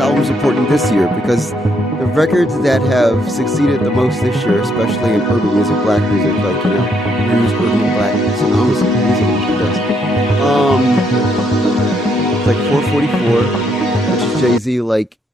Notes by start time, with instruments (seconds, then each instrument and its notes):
Already playing: string machine G#3 B3 D#4 F#4 B4, synth texture F#5
0.03 synth arpeggio sound C#3
0.16 synth arpeggio sound D#3
0.30 synth arpeggio sound G#2
0.43 synth arpeggio sound G#3
0.57 synth arpeggio sound G#3
0.70 synth arpeggio sound D#3
0.84 synth arpeggio sound G#2
0.97 synth arpeggio sound G#2, string machine G#3
1.11 synth arpeggio sound F#3
1.24 synth arpeggio sound G#3
1.38 synth arpeggio sound D#3
1.44 string machine B3
1.52 synth arpeggio sound G#2
1.60 string machine D#4
1.65 synth arpeggio sound G#2
1.75 synth arpeggio sound G#2, string machine B4
1.92 synth arpeggio sound D#3
2.06 synth arpeggio sound G#2
2.12 string machine F#4
2.19 synth arpeggio sound C#3
2.33 synth arpeggio sound F#3
2.46 synth arpeggio sound B2
2.60 synth arpeggio sound G#2
2.73 synth arpeggio sound G#2
2.87 synth arpeggio sound G#2
3.00 synth arpeggio sound D#4
3.14 synth arpeggio sound G#2
3.27 synth arpeggio sound F#3
3.40 synth arpeggio sound G#3
3.54 synth arpeggio sound D#3
3.68 synth arpeggio sound G#2
3.81 synth arpeggio sound G#2
3.94 synth arpeggio sound G#2
4.08 synth arpeggio sound D#3
4.22 synth arpeggio sound G#2
4.35 synth arpeggio sound C#3
4.49 synth arpeggio sound F#3
4.62 synth arpeggio sound B2
4.76 synth arpeggio sound G#2
4.89 synth arpeggio sound G#2
5.03 synth arpeggio sound G#2
5.16 synth arpeggio sound D#4
5.30 synth arpeggio sound G#2
5.43 synth arpeggio sound F#3
5.57 synth arpeggio sound G#3
5.70 synth arpeggio sound D#3
5.84 synth arpeggio sound G#2
5.97 synth arpeggio sound G#2
6.11 synth arpeggio sound G#2
6.24 synth arpeggio sound D#3
6.38 synth arpeggio sound G#2
6.51 synth arpeggio sound C#3
6.65 synth arpeggio sound F#3
6.78 synth arpeggio sound B2
6.92 synth arpeggio sound G#2
7.05 synth arpeggio sound G#2
7.19 synth arpeggio sound G#2
7.32 synth arpeggio sound D#4
7.46 synth arpeggio sound G#2
7.59 synth arpeggio sound F#3
7.73 synth arpeggio sound G#3
7.87 synth arpeggio sound D#3
8.00 synth arpeggio sound G#2
8.14 synth arpeggio sound G#2
8.27 synth arpeggio sound G#2
8.41 synth arpeggio sound D#3
8.54 synth arpeggio sound G#2
8.68 synth arpeggio sound C#3
8.81 synth arpeggio sound F#3
8.95 synth arpeggio sound B2
9.08 synth arpeggio sound G#2
9.22 synth arpeggio sound G#2
9.35 synth arpeggio sound G#2
9.49 synth arpeggio sound D#4
9.62 synth arpeggio sound G#2
9.76 synth arpeggio sound F#3
9.89 synth arpeggio sound G#3
10.03 synth arpeggio sound D#3
10.16 synth arpeggio sound G#2
10.30 synth arpeggio sound G#2
10.43 synth arpeggio sound G#2
10.57 synth arpeggio sound D#3
10.62 string machine A#4
10.70 synth arpeggio sound G#2
10.84 synth arpeggio sound C#3
10.97 synth arpeggio sound F#3
11.11 synth arpeggio sound B2
11.24 synth arpeggio sound G#2
11.38 synth arpeggio sound G#2
11.51 synth arpeggio sound G#2
11.65 synth arpeggio sound D#4
11.78 synth arpeggio sound G#2
11.92 synth arpeggio sound F#3
12.06 synth arpeggio sound G#3
12.19 synth arpeggio sound D#3
12.32 synth arpeggio sound G#2
12.46 synth arpeggio sound G#2
12.60 synth arpeggio sound G#2
12.73 synth arpeggio sound D#3
12.86 synth arpeggio sound G#2
13.00 synth arpeggio sound C#3
13.14 synth arpeggio sound F#3
13.27 synth arpeggio sound B2
13.41 synth arpeggio sound G#2
13.54 synth arpeggio sound G#2
13.68 synth arpeggio sound G#2
13.81 synth arpeggio sound D#4
13.95 synth arpeggio sound G#2
14.08 synth arpeggio sound F#3
14.21 synth arpeggio sound G#3
14.35 synth arpeggio sound D#3
14.49 synth arpeggio sound G#2